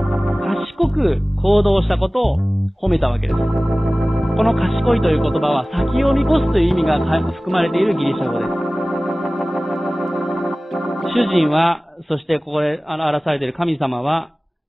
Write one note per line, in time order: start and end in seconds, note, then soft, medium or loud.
0.00 0.34 G1 medium
0.00 0.64 F3 loud
0.00 0.64 G3 medium
0.00 0.64 C4 medium
0.00 0.65 D4 medium
0.00 0.65 F4 loud
0.83 1.72 G1 loud
1.76 2.03 A1 loud
2.24 2.38 C2 loud
2.38 2.65 G2 loud
2.86 2.98 G1 medium
2.99 3.27 G1 medium
3.29 4.19 A1 loud
3.29 5.58 E3 medium
3.29 5.59 G3 medium
3.29 5.59 A3 medium
3.29 5.59 C4 medium
3.29 8.21 E4 medium
3.29 5.60 E4 loud
3.29 8.21 A4 medium
3.29 8.21 C5 medium
3.29 5.75 G5 medium
4.23 5.29 A1 loud
5.76 6.70 A1 loud
5.76 6.05 E3 medium
5.76 6.06 G3 medium
5.76 6.06 A3 medium
5.76 6.07 C4 medium
5.76 6.07 E4 loud
5.76 8.22 A5 medium
6.06 6.52 E3 medium
6.06 6.52 G3 medium
6.06 6.52 A3 medium
6.06 6.53 C4 medium
6.06 6.53 E4 loud
6.70 7.02 C2 loud
6.70 7.28 E3 loud
6.70 7.29 G3 medium
6.70 7.29 A3 medium
6.70 7.29 C4 medium
6.70 7.30 E4 loud
7.02 7.29 E2 loud
7.49 7.91 E3 loud
7.49 7.91 G3 medium
7.49 7.91 A3 medium
7.49 7.92 C4 medium
7.49 7.92 E4 loud
7.92 8.22 E3 medium
7.92 8.22 G3 medium
7.92 8.22 A3 medium
7.92 8.23 C4 medium
7.92 8.23 E4 medium
8.23 10.53 F3 loud
8.23 10.53 G3 medium
8.23 10.54 C4 medium
8.23 10.54 D4 medium
8.23 11.63 F4 medium
8.23 10.54 F4 loud
8.23 11.63 C5 medium
8.23 10.70 D5 medium
8.23 11.63 G5 medium
10.71 11.00 F3 loud
10.71 11.01 G3 medium
10.71 11.01 C4 medium
10.71 11.01 D4 medium
10.71 11.02 F4 loud
10.71 11.63 E5 medium
11.02 11.47 F3 medium
11.02 11.47 G3 medium
11.02 11.48 C4 medium
11.02 11.48 D4 medium
11.02 11.48 F4 loud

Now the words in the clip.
賢く行動したことを褒めたわけです。この賢いという言葉は先を見越すという意味が含まれているギリシャ語です。主人は、そしてここで表されている神様は、